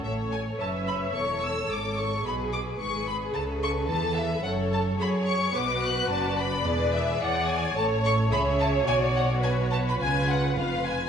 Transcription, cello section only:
X:1
M:4/4
L:1/8
Q:1/4=108
K:A
V:1 name="Cello section" clef=bass
A,,2 F,,2 E,,2 G,,2 | B,,2 G,,2 C,2 E,2 | F,,2 F,2 B,,2 F,,2 | E,,2 E,2 A,,2 C,2 |
B,,4 C,2 ^E,,2 |]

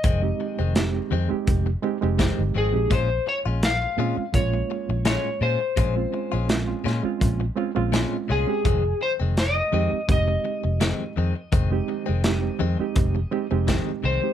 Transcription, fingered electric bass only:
X:1
M:4/4
L:1/16
Q:"Swing 16ths" 1/4=84
K:Fm
V:1 name="Fingered electric bass" clef=bass
F,,,2 z F,,,3 F,, z F,,,2 z F,,,2 G,,, A,,, B,,, | B,,,2 z B,,,3 B,, z B,,,2 z B,,,2 z B,, z | B,,,2 z B,,,3 B,, z B,,,2 z B,,,2 z C,, z | F,,,2 z F,,,3 F,, z F,,,2 z F,,,2 z F,, z |
F,,,2 z F,,,3 F,, z F,,,2 z F,,,2 z C,, z |]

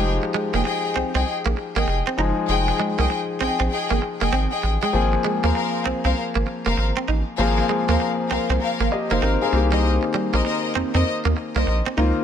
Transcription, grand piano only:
X:1
M:4/4
L:1/16
Q:"Swing 16ths" 1/4=98
K:Fm
V:1 name="Grand piano"
z16 | z16 | z16 | z8 z2 [Ge] [Ec] B [CA]2 z |
z16 |]
V:2 name="Grand piano"
[F,A,EG]12- [F,A,EG]2 [F,A,EA]2- | [F,A,EA]12- [F,A,EA]2 z2 | [F,B,CA]16 | [F,B,CA]12- [F,B,CA]2 [E,B,CG]2- |
[E,B,CG]12- [E,B,CG]2 [E,B,CF]2 |]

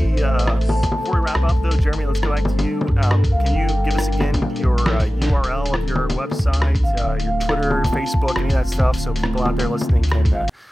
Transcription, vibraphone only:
X:1
M:4/4
L:1/8
Q:"Swing 16ths" 1/4=137
K:Dm
V:1 name="Vibraphone"
z e2 a3 z2 | z6 z f | g3 z4 z | z6 z f |
z f2 a3 z2 | z6 z f |]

